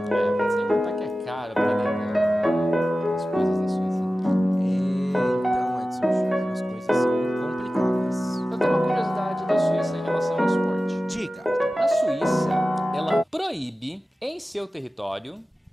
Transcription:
grand piano
Already playing: G#2 C#5
0.11 B4
0.39 A#4
0.70 G#3 B3 D#4 G#4
1.56 G#2 G#3 B3 D#4 B4
1.85 C#5
2.15 D#5
2.43 E2 G#3 B3 E4 C#5
2.73 B4
3.03 G#4
3.33 F#2 F#3 B3 D#4 F#4
4.24 F#2 F#3 A#3 C#4
5.15 B2 B4
5.45 F#5
6.03 F#3 B3 D#4 D#5
6.31 C#5
6.89 B2 G#3 B3 E4 B4
7.75 B2 F#3 B3 D#4
8.61 D#2 F#3 B3 D#4 B4
8.90 F#5
9.49 E2 G#3 B3 C#4 D#5
9.78 C#5
10.08 B4
10.38 F#3 A#3 C#4 A#4
11.46 B4
11.60 C#5
11.77 E5
11.91 D#5
12.08 C#5
12.21 D#2 F#3 B3 D#4 B4
12.51 F#5
13.10 E2 G#3 B3 G#4 E5

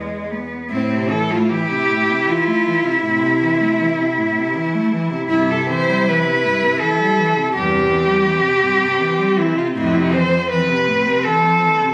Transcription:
cello
Already playing: E2 G#3
0.31 B3
0.72 A2 C4 E4
0.93 C3
1.10 E3 A4
1.30 A3 F4
1.50 E3 G4
1.69 C3
1.89 A2
2.09 C3
2.28 E3 F4
2.47 A3
2.67 E3
2.84 C3
3.04 A2 C3 E4
3.23 C3
3.42 E3
3.60 A3
3.80 E3
3.99 C3
4.17 A2
4.37 C3
4.55 E3
4.74 A3
4.92 E3
5.11 C3
5.29 G2 C3 E4
5.48 C3 A4
5.69 E3 C5
5.88 G3
6.08 E3 B4
6.25 C3
6.46 G2
6.63 C3
6.79 E3 A4
6.99 G3
7.18 E3
7.36 C3
7.54 E2 G2 C4 G4
7.72 C3
7.90 E3
8.06 G3
8.25 E3
8.43 C3
8.62 G2
8.81 C3
9.00 E3
9.18 G3
9.37 E3 E4
9.56 C3 F4
9.77 F2 A2 E4
9.95 C3
10.13 E3 C5
10.32 F3
10.50 E3 B4
10.69 C3
10.87 A2
11.06 C3
11.25 E3 A4
11.45 F3
11.65 E3
11.82 C3

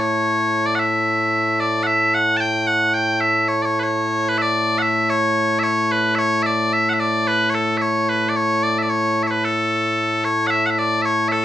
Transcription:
bagpipes
Already playing: A2 A3
0.00 C#5
0.66 D5
0.75 F#5
0.80 E5
1.60 D5
1.83 E5 F#5
2.15 F#5
2.37 G5 A5
2.67 F#5
2.94 G5
3.21 E5
3.48 C#5
3.62 C#5 D5
3.80 B4 C#5
4.29 B4
4.38 D5 E5
4.78 E5 F#5
5.10 C#5
5.59 E5
5.63 C#5
5.92 B4
6.15 C#5 E5
6.43 D5 E5
6.73 E5
6.89 F#5
6.94 E5
7.00 D5
7.27 B4
7.50 C#5
7.54 A4
7.77 E5
7.82 C#5
8.09 B4
8.29 D5
8.36 C#5
8.63 D5
8.78 E5
8.82 D5
8.90 C#5
9.23 E5
9.27 B4 C#5
9.44 A4
10.24 C#5
10.47 E5 F#5
10.66 F#5
10.71 E5
10.78 D5
11.02 C#5 E5
11.28 A4 E5

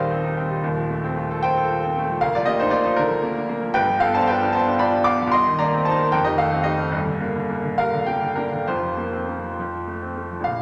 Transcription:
grand piano
Already playing: D#1 D#2 D#3 C4 D#4 F4 G4 A4 C5 D5 D#5 F5
0.00 G3
0.11 C4
0.24 D#4
0.37 C4
0.49 G3
0.63 D#1 D#2
0.77 F3
0.90 A3
1.04 C4
1.17 F4
1.31 A4
1.43 F4 C5 G5
1.56 A4
1.71 F4
1.83 C4
1.97 A3
2.09 F3
2.21 D2 A#4 F5
2.35 F3 F4 D5
2.46 A#3 G4 D#5
2.59 D4 D#4 C5
2.70 A#3 F4 D5
2.83 F3 D#4 C5
2.96 D3 D4 A#4
3.09 F3
3.23 A#3
3.37 D4
3.49 A#3
3.63 F3
3.74 G1 G2 B4 G5
3.89 F3
4.00 B3 A4 F5
4.15 D4 C5 A5
4.28 F4 B4 G5
4.42 D4
4.53 B3 C5 A5
4.67 D4
4.79 F4 D5 B5
4.92 D4
5.04 B3 F5 D6
5.20 F3
5.27 C2
5.32 D#5 C6
5.45 D#3
5.59 A#3 D5 A#5
5.74 C4
5.85 D#4 C5 A5
5.99 A#4
6.12 F2 A#4 G5
6.24 D#3 G4 D#5
6.38 A3 A4 F5
6.52 C4
6.63 D#4 G4 D#5
6.78 C4
6.92 G1 G2
7.06 D3
7.20 A#3
7.35 D3
7.49 A#3
7.64 D3
7.78 G3 A#4 F5
7.94 D3
8.06 A#3 A#4 G5
8.22 D3
8.35 A#3 D4 A#4
8.52 D3
8.67 F1 F2 F4 C5
8.83 F3
8.97 A#3
9.13 C4
9.28 A#3
9.44 F3
9.59 F2
9.74 F3
9.87 A3
10.02 C4
10.17 A3
10.32 F3
10.40 A#1 F5
10.46 A#0

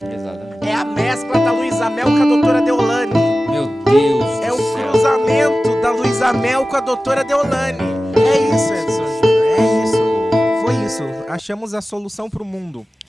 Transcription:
steel-string acoustic guitar
Already playing: E2 G3
0.62 D4
0.96 E3 G4
1.34 E4
1.71 E4
2.03 E2 D4
2.43 E4
2.79 G4
3.11 E3 E4
3.48 E4
3.86 A4
4.19 G2 E4
4.58 A4
4.94 A4
5.27 G3 E4
5.65 A4
6.04 G4
6.34 G2 E4
7.06 E4
7.43 E2
7.79 F#2
8.13 G2 A4
8.50 A2 E4
8.88 A4
9.23 A4
9.58 A3 E4
9.93 A4
10.32 E4
10.67 A2 C4

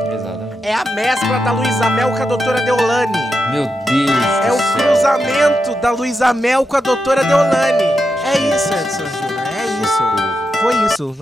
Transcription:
guzheng
Already playing: A2 D5 E5 G5
0.86 G5
1.04 G5
1.17 C6
1.21 A2 A5
1.65 G5
1.83 E5
2.40 G5
2.57 G5
2.78 A5
3.14 G5
3.32 E5
3.87 E5
4.07 G4 A4 E5
4.14 C5 D5
4.20 G3 E5 G5
4.59 E5
4.79 D5
5.15 D6
5.20 A5 C6
5.24 G5
5.30 E5
5.34 D5
6.85 G4
7.21 E3 E5
7.62 D5
7.79 D5
7.98 C5
8.36 D5
8.51 G4
8.71 G4
8.76 G4
8.85 G4
8.93 G4
8.99 G4
9.05 G4
9.13 G4
9.22 G4
9.29 G4
9.38 G4
9.45 G4
9.51 G4
9.58 G4
9.67 G4
9.83 A4
10.17 G5
10.54 E5
10.72 E5
10.90 D5

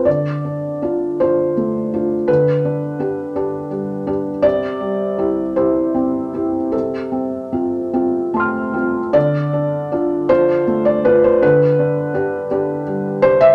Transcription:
felt piano
0.05 D3 D5
0.45 D4
0.82 D4 F4
1.20 D4 F4 C5
1.57 A3
1.93 D4 F4
2.28 D3 B4
2.65 D4
2.99 D4 G4
3.36 D4 G4
3.71 G3
4.07 D4 G4
4.42 C3 D5
4.80 G3
5.18 E4 G4
5.56 E4 G4 C5
5.94 C4
6.34 E4 G4
6.72 C3 A4
7.12 C4
7.52 C4 F4
7.93 C4 F4
8.34 A3 A5 C6
8.40 F6
8.73 C4 F4
9.13 D3 D5
9.53 D4
9.92 D4 F4
10.29 D4 F4 C5
10.67 A3
10.85 D5
11.05 D4 F4 B4
11.24 C5
11.42 D3 B4
11.79 D4
12.14 D4 G4
12.51 D4 G4
12.87 G3
13.22 D4 G4 C5
13.41 E5

